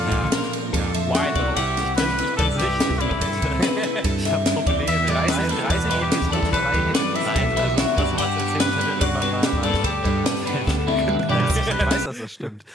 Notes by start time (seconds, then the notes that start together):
Already playing: A#2 D4 F4 A4
0.12 A#1 D4, kick, ride
0.32 F3 A#4, snare, ride
0.43 snare
0.53 ride
0.73 F2 D4 A4, kick, ride
0.94 F3 E5, ride
1.14 D4 F#4, snare, ride
1.35 C2 C3 E4 D5, kick, ride
1.55 C2 E4 G4 F#5, ride
1.77 C4, snare, ride
1.96 B4, snare, ride
2.09 snare
2.19 E4, ride
2.37 C2 G2 A4 D5, kick, ride
2.58 E4 G4 B4, snare, ride
2.80 E4, snare, ride
2.91 C2, kick
2.99 C3 C4 E4 D5, ride
3.11 C2, kick
3.21 G2 C4 A4, kick, ride
3.42 C2 C4, kick, ride
3.62 B4, snare, ride
3.83 E4, ride
4.04 G2 A4, kick, ride
4.25 C3 E5, snare, ride
4.46 D3, snare, ride
4.67 E2 E3 G4 D5, kick, ride
4.87 E2 E4 E5, ride
5.07 G3 B3 E4 G4 B4 D5, ride
5.28 B4, snare, ride
5.39 snare
5.49 B3 D4 E4 G4 A4 B4, ride
5.70 E2 B2 B4 D5, kick, ride
5.90 B3 E4 G4 B4, ride
6.01 G4
6.12 D4, snare, ride
6.22 E2 E4, kick
6.31 E3 B3 E4 G4 A4 B4 D5, ride
6.43 E2, kick, snare
6.53 B1 E4 A4 B4, kick, ride
6.73 E2 G3 B3 E4 G4 B4, kick, ride
6.94 B4 D5, snare, ride
7.15 B3 D4 E4 G4 B4 E5, ride
7.35 B1 B2 A4, kick, ride
7.56 B3 E4 G4 B4 E5, ride
7.77 E4 F#4, snare, ride
7.97 G2 B3 D4 G4 B4 D5, kick, ride
8.18 G2 D4 G4 F#5, ride
8.38 G3 B3 D4 G4 B4, ride
8.60 B4, snare, ride
8.71 snare
8.79 B3 D4 G4 B4, ride
9.01 G2 D3 F#4 D5, kick, ride
9.21 B3 D4 G4 B4, ride
9.43 D4 G4, snare, ride
9.53 G2, kick
9.63 G2 B3 D4 G4 A4 B4 D5, ride
9.74 G2, kick, snare
9.84 D2 D4 G4 A4, kick, ride
10.04 G2 G3 B3 D4 G4 B4, kick, ride
10.26 B4, snare, ride
10.46 B3 D4 G4 B4, ride
10.67 D2 D3 A4, kick, snare
10.88 B3 D4 G4 B4 E5, high tom
11.09 B4, mid tom
11.19 mid tom
11.29 G2 B3 D4 G4 B4 D5, floor tom
11.40 floor tom
11.50 C2 C3 C5, kick, ride
11.71 G3 B4, ride
11.81 C2, kick
11.91 E4 G4, snare, ride